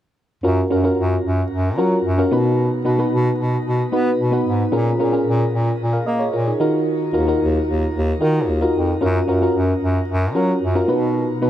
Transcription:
0.43 0.63 F#2 medium
0.43 0.66 C#4 medium
0.43 0.66 F4 medium
0.43 0.66 F#4 medium
0.43 0.66 A#4 medium
0.70 0.90 F#2 medium
0.70 0.82 C#4 medium
0.70 0.82 F4 medium
0.70 0.82 F#4 medium
0.70 0.82 A#4 medium
0.84 1.61 C#4 medium
0.84 1.61 F4 medium
0.84 1.61 F#4 medium
0.84 1.61 A#4 medium
0.98 1.17 F#2 medium
1.24 1.43 F#2 medium
1.51 1.79 F#2 medium
1.77 1.97 F#3 medium
1.77 2.11 C#4 medium
1.77 2.11 F4 medium
1.77 2.11 F#4 medium
1.77 2.11 A#4 medium
2.04 2.24 F#2 medium
2.18 2.31 C#4 medium
2.18 2.32 F4 medium
2.18 2.31 F#4 medium
2.18 2.32 A#4 medium
2.31 2.70 B2 medium
2.31 3.08 B2 medium
2.31 2.75 B3 medium
2.31 2.76 D#4 medium
2.31 2.76 F#4 medium
2.31 2.76 B4 medium
2.85 3.04 B2 medium
2.85 2.96 B3 medium
2.85 2.96 D#4 medium
2.85 2.96 F#4 medium
2.85 2.97 B4 medium
2.98 3.75 B3 medium
2.98 3.76 D#4 medium
2.98 3.76 F#4 medium
2.98 3.76 B4 medium
3.12 3.31 B2 loud
3.38 3.58 B2 medium
3.65 3.84 B2 medium
3.92 4.11 B3 medium
3.92 4.25 B3 medium
3.92 4.25 D#4 medium
3.92 4.25 F#4 medium
3.92 4.26 B4 medium
4.19 4.38 B2 medium
4.32 4.65 B3 medium
4.32 4.65 D#4 medium
4.32 4.66 F#4 medium
4.32 4.66 B4 medium
4.46 4.65 G#2 medium
4.72 4.92 A#2 medium
4.72 5.49 A#2 medium
4.72 4.94 C#4 medium
4.72 4.94 F4 medium
4.72 4.95 G#4 medium
4.72 4.95 A#4 medium
4.99 5.19 A#2 medium
4.99 5.10 C#4 medium
4.99 5.11 F4 medium
4.99 5.11 G#4 medium
4.99 5.11 A#4 medium
5.12 5.89 C#4 medium
5.12 5.80 F4 medium
5.12 5.80 G#4 medium
5.12 5.80 A#4 medium
5.26 5.46 A#2 medium
5.53 5.72 A#2 medium
5.80 5.99 A#2 medium
5.93 6.06 A#4 soft
5.93 6.06 F5 medium
6.06 6.26 A#3 medium
6.06 6.20 A#4 medium
6.06 6.19 D#5 medium
6.19 6.33 G#4 medium
6.19 6.32 C#5 medium
6.33 6.52 A#2 medium
6.33 6.46 F4 medium
6.33 6.46 A#4 medium
6.47 6.59 D#4 soft
6.47 6.72 G#4 medium
6.60 7.37 D#3 medium
6.60 7.04 D#4 medium
6.60 7.04 F4 medium
6.60 7.04 F#4 medium
6.60 7.04 A#4 medium
7.13 7.33 D#2 medium
7.13 7.24 D#4 medium
7.13 7.25 F4 medium
7.13 7.25 F#4 medium
7.13 7.25 A#4 medium
7.27 8.04 D#4 medium
7.27 8.04 F4 medium
7.27 8.05 F#4 medium
7.27 8.05 A#4 medium
7.40 7.60 D#2 medium
7.67 7.87 D#2 medium
7.94 8.13 D#2 medium
8.20 8.49 D#3 medium
8.20 8.54 D#4 medium
8.20 8.54 F4 medium
8.20 8.54 F#4 medium
8.20 8.54 A#4 medium
8.47 8.67 D#2 medium
8.61 8.94 D#4 medium
8.61 8.94 F4 medium
8.61 8.94 F#4 medium
8.61 8.95 A#4 medium
8.74 8.94 F2 medium
9.01 9.20 F#2 loud
9.01 9.23 C#4 medium
9.01 9.23 F4 medium
9.01 9.24 F#4 medium
9.01 9.24 A#4 medium
9.28 9.47 F#2 medium
9.28 9.39 C#4 medium
9.28 9.39 F4 medium
9.28 9.39 F#4 medium
9.28 9.39 A#4 medium
9.42 10.19 C#4 medium
9.42 10.19 F4 medium
9.42 10.19 F#4 medium
9.42 10.19 A#4 medium
9.54 9.74 F#2 medium
9.81 10.00 F#2 medium
10.08 10.36 F#2 loud
10.35 10.54 F#3 medium
10.35 10.68 C#4 medium
10.35 10.68 F4 medium
10.35 10.68 F#4 medium
10.35 10.69 A#4 medium
10.61 10.81 F#2 medium
10.75 10.89 C#4 medium
10.75 10.89 F4 medium
10.75 10.87 F#4 medium
10.75 10.89 A#4 medium
10.88 11.27 B2 medium
10.88 11.49 B2 medium
10.88 11.32 B3 medium
10.88 11.32 D#4 medium
10.88 11.33 F#4 medium
10.88 11.33 B4 medium
11.42 11.49 B2 medium
11.42 11.49 B3 medium
11.42 11.49 D#4 medium
11.42 11.49 F#4 medium
11.42 11.49 B4 medium

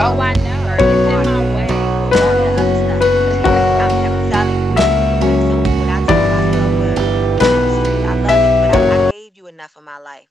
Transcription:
0.00 0.75 F#1 loud
0.00 0.75 F#3 medium
0.00 0.76 A#3 soft
0.00 0.76 C#4 medium
0.00 0.31 E5 medium
0.35 kick medium
0.35 ride medium
0.78 1.65 B1 loud
0.78 2.55 F#3 medium
0.78 1.23 B3 medium
0.78 2.56 B3 soft
0.78 2.56 C#4 medium
0.78 2.08 C#5 medium
0.78 kick loud
0.78 ride medium
1.24 2.12 B3 medium
1.24 ride soft
1.69 2.10 B1 loud
1.69 3.01 F#4 medium
1.69 ride soft
2.11 3.42 F#1 medium
2.11 3.45 B3 medium
2.11 2.97 B4 loud
2.11 snare loud
2.11 ride medium
2.57 2.97 F#3 soft
2.57 2.97 B3 soft
2.57 2.97 C#4 medium
2.57 5.21 C#4 medium
2.57 ride soft
3.01 4.33 F#4 medium
3.01 3.46 B4 medium
3.01 ride medium
3.44 4.29 F#1 medium
3.44 5.20 F#3 medium
3.44 3.88 A#3 medium
3.44 5.20 A#3 medium
3.44 5.21 C#4 medium
3.44 4.81 F#4 medium
3.44 kick loud
3.44 ride medium
3.89 4.76 A#3 medium
3.89 ride soft
4.33 4.77 F#1 medium
4.33 5.64 F#4 medium
4.33 ride medium
4.76 6.05 C#2 medium
4.76 6.18 A#3 medium
4.76 5.60 E5 medium
4.76 snare loud
4.76 ride medium
5.21 5.61 F#3 medium
5.21 5.61 A#3 soft
5.21 6.18 C#4 medium
5.21 5.61 C#4 medium
5.21 ride soft
5.65 6.18 F#4 medium
5.65 kick medium
5.65 ride medium
6.08 6.93 G1 medium
6.08 8.74 E3 medium
6.08 8.70 G3 medium
6.08 8.71 B3 medium
6.08 8.71 E4 medium
6.08 7.45 D5 loud
6.08 kick loud
6.08 ride medium
6.53 7.40 B3 medium
6.53 ride soft
6.96 7.38 G1 loud
6.96 8.28 G4 medium
6.96 ride soft
7.40 8.74 B1 loud
7.40 8.83 B3 medium
7.40 8.32 B4 medium
7.40 snare loud
7.40 ride medium
7.85 8.83 E4 medium
7.85 ride soft
8.29 8.83 G4 medium
8.29 8.75 E5 loud
8.29 ride medium
8.73 9.11 F#1 loud
8.73 9.11 F#3 medium
8.73 9.11 A#3 medium
8.73 9.11 C#4 medium
8.73 9.11 F#4 medium
8.73 9.11 C#5 loud
8.73 kick loud
8.73 ride medium

